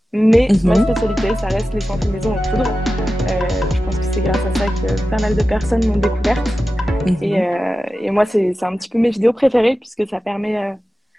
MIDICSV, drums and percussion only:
0, 0, Header, 1, 2, 480
1, 0, Start_track
1, 0, Key_signature, 3, "minor"
1, 0, Tempo, 422535
1, 373, Time_signature, 4, 2, 24, 8
1, 10056, End_track
2, 0, Start_track
2, 0, Title_t, "Drums"
2, 374, Note_on_c, 9, 36, 116
2, 374, Note_on_c, 9, 42, 82
2, 487, Note_off_c, 9, 36, 0
2, 488, Note_off_c, 9, 42, 0
2, 614, Note_on_c, 9, 42, 54
2, 615, Note_on_c, 9, 63, 65
2, 727, Note_off_c, 9, 42, 0
2, 728, Note_off_c, 9, 63, 0
2, 758, Note_on_c, 9, 62, 38
2, 853, Note_on_c, 9, 42, 84
2, 871, Note_off_c, 9, 62, 0
2, 967, Note_off_c, 9, 42, 0
2, 993, Note_on_c, 9, 63, 76
2, 1094, Note_on_c, 9, 38, 61
2, 1094, Note_on_c, 9, 42, 55
2, 1094, Note_on_c, 9, 77, 52
2, 1102, Note_on_c, 9, 62, 61
2, 1107, Note_off_c, 9, 63, 0
2, 1207, Note_off_c, 9, 38, 0
2, 1207, Note_off_c, 9, 42, 0
2, 1207, Note_off_c, 9, 77, 0
2, 1216, Note_off_c, 9, 62, 0
2, 1333, Note_on_c, 9, 38, 121
2, 1333, Note_on_c, 9, 42, 83
2, 1446, Note_off_c, 9, 38, 0
2, 1446, Note_off_c, 9, 42, 0
2, 1471, Note_on_c, 9, 77, 58
2, 1574, Note_on_c, 9, 42, 56
2, 1585, Note_off_c, 9, 77, 0
2, 1688, Note_off_c, 9, 42, 0
2, 1703, Note_on_c, 9, 64, 97
2, 1710, Note_on_c, 9, 42, 66
2, 1813, Note_off_c, 9, 42, 0
2, 1813, Note_on_c, 9, 42, 83
2, 1816, Note_off_c, 9, 64, 0
2, 1926, Note_off_c, 9, 42, 0
2, 2052, Note_on_c, 9, 46, 97
2, 2166, Note_off_c, 9, 46, 0
2, 2195, Note_on_c, 9, 63, 77
2, 2292, Note_on_c, 9, 36, 126
2, 2292, Note_on_c, 9, 42, 85
2, 2308, Note_off_c, 9, 63, 0
2, 2406, Note_off_c, 9, 36, 0
2, 2406, Note_off_c, 9, 42, 0
2, 2531, Note_on_c, 9, 63, 75
2, 2532, Note_on_c, 9, 42, 57
2, 2644, Note_off_c, 9, 63, 0
2, 2646, Note_off_c, 9, 42, 0
2, 2773, Note_on_c, 9, 42, 82
2, 2887, Note_off_c, 9, 42, 0
2, 2905, Note_on_c, 9, 63, 95
2, 3003, Note_on_c, 9, 62, 54
2, 3012, Note_on_c, 9, 42, 55
2, 3012, Note_on_c, 9, 77, 52
2, 3018, Note_off_c, 9, 63, 0
2, 3116, Note_off_c, 9, 62, 0
2, 3126, Note_off_c, 9, 42, 0
2, 3126, Note_off_c, 9, 77, 0
2, 3250, Note_on_c, 9, 38, 123
2, 3250, Note_on_c, 9, 42, 83
2, 3364, Note_off_c, 9, 38, 0
2, 3364, Note_off_c, 9, 42, 0
2, 3390, Note_on_c, 9, 62, 71
2, 3490, Note_on_c, 9, 38, 66
2, 3490, Note_on_c, 9, 42, 56
2, 3503, Note_off_c, 9, 62, 0
2, 3604, Note_off_c, 9, 38, 0
2, 3604, Note_off_c, 9, 42, 0
2, 3627, Note_on_c, 9, 42, 65
2, 3631, Note_on_c, 9, 64, 109
2, 3730, Note_off_c, 9, 42, 0
2, 3730, Note_on_c, 9, 42, 85
2, 3745, Note_off_c, 9, 64, 0
2, 3844, Note_off_c, 9, 42, 0
2, 3870, Note_on_c, 9, 77, 52
2, 3971, Note_on_c, 9, 36, 65
2, 3971, Note_on_c, 9, 46, 97
2, 3984, Note_off_c, 9, 77, 0
2, 4084, Note_off_c, 9, 46, 0
2, 4085, Note_off_c, 9, 36, 0
2, 4109, Note_on_c, 9, 77, 53
2, 4113, Note_on_c, 9, 63, 87
2, 4211, Note_on_c, 9, 36, 120
2, 4211, Note_on_c, 9, 42, 79
2, 4223, Note_off_c, 9, 77, 0
2, 4227, Note_off_c, 9, 63, 0
2, 4325, Note_off_c, 9, 36, 0
2, 4325, Note_off_c, 9, 42, 0
2, 4452, Note_on_c, 9, 42, 54
2, 4454, Note_on_c, 9, 63, 69
2, 4566, Note_off_c, 9, 42, 0
2, 4567, Note_off_c, 9, 63, 0
2, 4588, Note_on_c, 9, 62, 36
2, 4691, Note_on_c, 9, 42, 82
2, 4702, Note_off_c, 9, 62, 0
2, 4804, Note_off_c, 9, 42, 0
2, 4834, Note_on_c, 9, 63, 89
2, 4930, Note_on_c, 9, 38, 63
2, 4930, Note_on_c, 9, 42, 55
2, 4930, Note_on_c, 9, 77, 54
2, 4937, Note_on_c, 9, 62, 56
2, 4948, Note_off_c, 9, 63, 0
2, 5044, Note_off_c, 9, 38, 0
2, 5044, Note_off_c, 9, 42, 0
2, 5044, Note_off_c, 9, 77, 0
2, 5050, Note_off_c, 9, 62, 0
2, 5171, Note_on_c, 9, 38, 127
2, 5171, Note_on_c, 9, 42, 85
2, 5285, Note_off_c, 9, 38, 0
2, 5285, Note_off_c, 9, 42, 0
2, 5309, Note_on_c, 9, 77, 60
2, 5412, Note_on_c, 9, 42, 55
2, 5423, Note_off_c, 9, 77, 0
2, 5525, Note_off_c, 9, 42, 0
2, 5548, Note_on_c, 9, 42, 64
2, 5556, Note_on_c, 9, 64, 104
2, 5650, Note_off_c, 9, 42, 0
2, 5650, Note_on_c, 9, 42, 80
2, 5669, Note_off_c, 9, 64, 0
2, 5764, Note_off_c, 9, 42, 0
2, 5890, Note_on_c, 9, 46, 90
2, 6004, Note_off_c, 9, 46, 0
2, 6035, Note_on_c, 9, 63, 92
2, 6132, Note_on_c, 9, 36, 127
2, 6132, Note_on_c, 9, 42, 82
2, 6148, Note_off_c, 9, 63, 0
2, 6245, Note_off_c, 9, 42, 0
2, 6246, Note_off_c, 9, 36, 0
2, 6372, Note_on_c, 9, 42, 53
2, 6381, Note_on_c, 9, 63, 74
2, 6485, Note_off_c, 9, 42, 0
2, 6495, Note_off_c, 9, 63, 0
2, 6614, Note_on_c, 9, 42, 77
2, 6727, Note_off_c, 9, 42, 0
2, 6750, Note_on_c, 9, 63, 83
2, 6854, Note_on_c, 9, 42, 53
2, 6854, Note_on_c, 9, 77, 55
2, 6855, Note_on_c, 9, 62, 57
2, 6863, Note_off_c, 9, 63, 0
2, 6968, Note_off_c, 9, 42, 0
2, 6968, Note_off_c, 9, 62, 0
2, 6968, Note_off_c, 9, 77, 0
2, 7094, Note_on_c, 9, 38, 124
2, 7094, Note_on_c, 9, 42, 81
2, 7207, Note_off_c, 9, 38, 0
2, 7207, Note_off_c, 9, 42, 0
2, 7224, Note_on_c, 9, 62, 65
2, 7334, Note_on_c, 9, 38, 65
2, 7334, Note_on_c, 9, 42, 55
2, 7337, Note_off_c, 9, 62, 0
2, 7448, Note_off_c, 9, 38, 0
2, 7448, Note_off_c, 9, 42, 0
2, 7472, Note_on_c, 9, 42, 60
2, 7480, Note_on_c, 9, 64, 92
2, 7575, Note_off_c, 9, 42, 0
2, 7575, Note_on_c, 9, 42, 81
2, 7594, Note_off_c, 9, 64, 0
2, 7688, Note_off_c, 9, 42, 0
2, 7714, Note_on_c, 9, 77, 57
2, 7814, Note_on_c, 9, 36, 122
2, 7827, Note_off_c, 9, 77, 0
2, 7927, Note_off_c, 9, 36, 0
2, 7955, Note_on_c, 9, 63, 93
2, 8069, Note_off_c, 9, 63, 0
2, 10056, End_track
0, 0, End_of_file